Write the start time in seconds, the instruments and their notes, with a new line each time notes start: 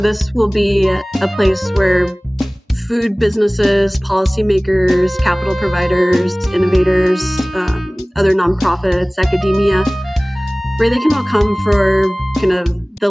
Already playing: fingered electric bass C2
0.21 fingered electric bass C2, kick, closed hi-hat
0.52 closed hi-hat
0.69 fingered electric bass C2
0.83 harmonica C6, closed hi-hat
1.02 harmonica A#5
1.13 fingered electric bass G2, harmonica F5, snare, closed hi-hat
1.34 harmonica D#5
1.45 harmonica C5, kick, closed hi-hat
1.62 fingered electric bass G2
1.66 harmonica A#4
1.76 fingered electric bass C2, harmonica C5, kick, closed hi-hat
2.08 closed hi-hat
2.24 fingered electric bass C2
2.39 snare, closed hi-hat
2.70 fingered electric bass A#1, kick, closed hi-hat
3.00 muted fingered electric bass stroke, closed hi-hat
3.18 fingered electric bass D#2, snare
3.32 closed hi-hat
3.49 fingered electric bass A#1
3.63 snare, closed hi-hat
3.95 fingered electric bass C2, kick, closed hi-hat
4.26 fingered electric bass C2, kick, closed hi-hat
4.58 closed hi-hat
4.73 fingered electric bass C2
4.88 harmonica C5, snare, closed hi-hat
5.19 fingered electric bass C2, kick, closed hi-hat
5.50 closed hi-hat
5.67 fingered electric bass C2
5.82 closed hi-hat
6.12 fingered electric bass G2, harmonica A#4, snare, closed hi-hat
6.44 harmonica G4, kick, snare, closed hi-hat
6.60 fingered electric bass G2
6.75 fingered electric bass C2, harmonica D#4, kick, closed hi-hat
7.06 closed hi-hat
7.22 fingered electric bass C2
7.38 snare, closed hi-hat
7.53 muted fingered electric bass stroke
7.68 fingered electric bass A#1, kick, closed hi-hat
7.99 muted fingered electric bass stroke, closed hi-hat
8.16 fingered electric bass D#2
8.30 closed hi-hat
8.46 fingered electric bass A#1
8.60 snare, closed hi-hat
8.92 fingered electric bass C2, kick, closed hi-hat
9.23 fingered electric bass C2, harmonica F5, kick, closed hi-hat
9.43 harmonica D#5
9.54 closed hi-hat
9.71 fingered electric bass C2
9.85 snare, closed hi-hat
10.04 harmonica F5
10.16 fingered electric bass C2, harmonica G5, kick, closed hi-hat
10.36 harmonica A#5
10.47 closed hi-hat
10.64 fingered electric bass C2
10.79 closed hi-hat
10.98 harmonica C6
11.10 fingered electric bass G2, snare, closed hi-hat
11.41 harmonica C6, kick, closed hi-hat
11.58 fingered electric bass G2
11.72 fingered electric bass C2, kick, closed hi-hat
12.03 closed hi-hat
12.19 fingered electric bass C2
12.35 snare, closed hi-hat
12.52 muted fingered electric bass stroke
12.66 fingered electric bass A#1, kick, closed hi-hat